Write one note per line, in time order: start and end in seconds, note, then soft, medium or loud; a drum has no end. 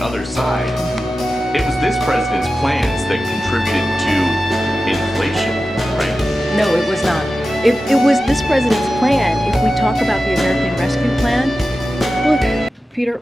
0.00 0.32 B1 medium
0.00 0.73 B2 medium
0.00 1.17 B2 medium
0.00 2.80 B2 medium
0.00 2.79 D#3 medium
0.00 6.15 F#3 medium
0.00 0.14 B3 medium
0.00 0.31 B3 medium
0.00 0.35 D#4 medium
0.00 2.80 D#4 medium
0.00 0.32 F#4 medium
0.00 2.80 F#4 medium
0.00 0.32 D#5 medium
0.15 0.55 B3 medium
0.35 1.55 B1 medium
0.35 1.14 B3 medium
0.35 1.58 D#4 medium
0.35 1.14 F#4 medium
0.35 1.14 D#5 medium
0.35 1.16 D#5 medium
0.35 cross-stick loud
0.35 closed hi-hat medium
0.57 0.97 B3 medium
0.77 2.41 F#4 medium
0.77 closed hi-hat medium
0.98 1.37 B3 medium
1.18 2.83 B2 medium
1.18 1.96 B3 medium
1.18 1.96 F#4 medium
1.18 1.97 D#5 medium
1.18 2.47 F#5 loud
1.18 closed hi-hat medium
1.39 1.79 B3 medium
1.59 2.37 B1 medium
1.59 1.99 D#4 medium
1.59 kick medium
1.59 closed hi-hat medium
1.80 2.20 B3 medium
2.00 2.78 B3 medium
2.00 2.91 D#4 medium
2.00 2.79 F#4 medium
2.00 2.79 D#5 medium
2.00 cross-stick loud
2.00 closed hi-hat medium
2.21 2.61 B3 medium
2.42 2.83 E1 medium
2.42 4.07 F#4 medium
2.42 2.85 G#5 loud
2.42 closed hi-hat medium
2.62 2.91 B3 medium
2.83 3.41 F#1 loud
2.83 4.49 F#2 medium
2.83 6.16 C#3 medium
2.83 3.62 A3 medium
2.83 6.16 A3 medium
2.83 6.16 E4 medium
2.83 3.62 F#4 medium
2.83 6.16 F#4 medium
2.83 3.62 E5 medium
2.83 5.32 A5 loud
2.83 kick loud
2.83 closed hi-hat medium
3.04 3.45 A3 medium
3.25 3.65 C#4 medium
3.25 closed hi-hat medium
3.45 4.03 F#1 medium
3.45 3.87 A3 medium
3.65 4.45 A3 medium
3.65 4.91 C#4 medium
3.65 4.46 F#4 medium
3.65 4.46 E5 medium
3.65 cross-stick loud
3.65 closed hi-hat medium
3.87 4.28 A3 medium
4.08 4.88 F#1 medium
4.08 5.76 F#4 medium
4.08 4.47 D#5 medium
4.08 closed hi-hat medium
4.29 4.70 A3 medium
4.49 6.28 F#2 medium
4.49 5.30 A3 medium
4.49 5.30 F#4 medium
4.49 4.89 C#5 medium
4.49 4.90 E5 medium
4.49 snare medium
4.70 5.13 A3 medium
4.92 5.73 F#1 medium
4.92 5.33 C#4 medium
4.92 5.31 E5 medium
4.92 snare medium
5.13 5.55 A3 medium
5.13 snare medium
5.34 6.15 A3 medium
5.34 6.27 C#4 medium
5.34 6.15 F#4 medium
5.34 5.80 E5 medium
5.34 6.15 F#5 medium
5.34 snare medium
5.55 5.97 A3 medium
5.76 6.16 B1 medium
5.76 7.44 F#4 medium
5.76 6.23 D#5 medium
5.76 6.16 A5 medium
5.76 snare medium
5.97 6.60 A3 medium
5.97 snare medium
6.19 6.99 D2 medium
6.19 8.24 A2 medium
6.19 9.69 D3 medium
6.19 7.41 D3 medium
6.19 9.51 D3 medium
6.19 12.39 F#3 medium
6.19 6.99 A3 medium
6.19 8.24 A3 medium
6.19 9.51 A3 medium
6.19 6.99 F#4 medium
6.19 12.39 F#4 medium
6.19 9.51 A4 medium
6.19 6.99 D5 medium
6.19 7.46 D5 loud
6.19 kick medium
6.19 crash medium
6.60 7.85 A3 medium
6.60 closed hi-hat medium
7.02 8.24 D2 medium
7.02 7.42 A3 medium
7.02 8.28 D4 medium
7.02 7.42 F#4 medium
7.02 7.43 D5 medium
7.02 snare loud
7.02 closed hi-hat loud
7.44 7.84 A3 medium
7.44 8.69 F#4 medium
7.44 7.85 F#4 medium
7.44 7.85 A4 medium
7.44 7.85 E5 medium
7.44 closed hi-hat medium
7.66 closed hi-hat soft
7.86 8.65 A3 medium
7.86 9.62 A3 medium
7.86 8.66 F#4 medium
7.86 8.66 D5 medium
7.86 8.32 F#5 loud
7.86 closed hi-hat medium
8.28 9.08 D2 medium
8.28 9.51 B2 medium
8.28 9.51 B3 medium
8.28 9.11 D4 medium
8.28 8.71 A5 loud
8.28 kick medium
8.28 closed hi-hat medium
8.69 9.49 A3 medium
8.69 10.37 F#4 medium
8.69 9.49 F#4 medium
8.69 9.50 D5 medium
8.69 9.57 G#5 loud
8.69 snare loud
8.69 closed hi-hat medium
9.11 9.50 A1 medium
9.11 9.95 D4 medium
9.11 closed hi-hat medium
9.52 10.12 B1 loud
9.52 12.39 B2 medium
9.52 10.74 B2 medium
9.52 12.50 B2 medium
9.52 11.56 C#3 medium
9.52 10.32 D3 medium
9.52 10.32 B3 medium
9.52 12.69 B3 medium
9.52 11.56 C#4 medium
9.52 10.33 C#5 medium
9.52 9.99 F#5 loud
9.52 kick loud
9.52 closed hi-hat medium
9.95 11.19 D4 medium
9.95 10.81 E5 loud
9.95 closed hi-hat medium
10.15 10.74 B1 medium
10.36 10.76 D3 medium
10.36 10.75 B3 medium
10.36 11.59 F#4 medium
10.36 10.76 C#5 medium
10.36 snare loud
10.36 closed hi-hat loud
10.77 11.56 B1 medium
10.77 11.17 D3 medium
10.77 11.17 B3 medium
10.77 11.17 B4 medium
10.77 12.02 D5 loud
10.77 closed hi-hat medium
11.18 11.97 D3 medium
11.18 11.97 B3 medium
11.18 11.97 E4 medium
11.18 kick medium
11.18 closed hi-hat medium
11.59 12.42 B1 medium
11.59 12.40 B2 medium
11.59 12.40 B3 medium
11.59 12.51 F#4 medium
11.59 kick medium
11.59 closed hi-hat medium
11.80 closed hi-hat soft
12.00 12.42 B3 medium
12.00 12.42 D4 medium
12.00 12.41 B4 medium
12.00 12.69 C#5 medium
12.00 12.45 F#5 loud
12.00 snare loud
12.00 closed hi-hat medium
12.41 12.69 C#2 loud
12.41 12.69 A2 medium
12.41 12.69 C#3 medium
12.41 12.69 E3 medium
12.41 12.69 A3 medium
12.41 12.69 C#4 medium
12.41 12.69 E4 medium
12.41 12.69 B4 medium
12.41 12.69 E5 loud
12.41 kick loud
12.41 crash medium